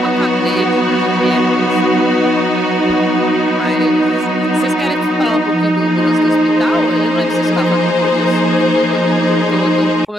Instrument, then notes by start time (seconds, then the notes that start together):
string section
Already playing: F#3 B3 D#4 F#4 B4
5.50 F3
5.73 A#3
5.78 G#4
5.96 C5